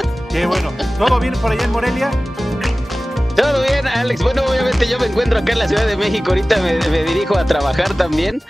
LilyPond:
<<
  \new Staff \with { instrumentName = "String section" } { \time 4/4 \key bes \mixolydian \tempo 4 = 115 <bes f' c'' d''>1~ | <bes f' c'' d''>1 | <c' ees' g''>1~ | <c' ees' g''>1 | }
  \new Staff \with { instrumentName = "Grand piano" } { \time 4/4 \key bes \mixolydian <bes bes'>8. <aes aes'>8. <g g'>8 <f f'>4 <aes aes'>8 <bes bes'>8 | <c' c''>8 <aes aes'>8 <bes bes'>8 <c' c''>8 <bes bes'>4. r8 | <bes bes'>8. <aes aes'>8. <g g'>8 <f f'>4 <ees ees'>4 | <g g'>4 r8 <c' c''>2 r8 | }
  \new Staff \with { instrumentName = "Synth arpeggio sound" } { \clef bass \time 4/4 \key bes \mixolydian c16 d16 f16 bes16 c'16 c16 d16 f16 bes16 c'16 c16 d16 f16 bes16 c'16 c16 | c16 d16 f16 bes16 c'16 c16 d16 f16 bes16 c'16 c'16 f16 d16 f16 bes16 c16 | c16 ees16 g16 c'16 ees'16 c16 ees16 g16 c'16 ees'16 c16 ees16 g16 c'16 ees'16 c16 | c16 ees16 g16 c'16 ees'16 c16 ees16 g16 c'16 ees'16 c16 ees16 g16 c'16 ees'16 c16 | }
  \new Staff \with { instrumentName = "Analog synth bass" } { \clef bass \time 4/4 \key bes \mixolydian bes,,8 bes,,8 bes,,8 bes,,8 bes,,8 bes,,8 bes,,8 bes,,8 | bes,,8 bes,,8 bes,,8 bes,,8 bes,,8 bes,,8 bes,,8 bes,8 | c,8 c,8 c,8 c,8 c,8 c,8 c,8 c,8 | c,8 c,8 c,8 c,8 c,8 c,8 c,8 g,,8 | }
  \new DrumStaff \with { instrumentName = "Drums" } \drummode { \time 4/4 <hh bd>16 hh16 hho16 <cgho hh>16 <hc hh bd>16 hh16 hho16 hh16 <hh bd>16 <cgho hh>16 hho16 hh16 <hc hh bd>16 hh16 <cgho hho>16 hh16 | <hh bd>16 hh16 <cgho hho>16 <cgho hh>16 <hc hh bd>16 hh16 <hc hho>16 hh16 <hh bd>16 hh16 hho16 hh16 <hc hh bd>16 hh16 hho16 hh16 | <hh bd>16 hh16 <hc hho>16 <cgho hh>16 <hc hh bd>16 hh16 hho16 hh16 <hh bd>16 <cgho hh>16 hho16 hh16 <hc hh bd>16 hh16 <cgho hho>16 hh16 | <hh bd>16 hh16 <hc cgho hho>16 <cgho hh>16 <hc hh bd>16 hh16 <hc hho>16 hh16 <hh bd>16 hh16 hho16 hh16 <hc hh bd>16 hh16 hho16 hh16 | }
>>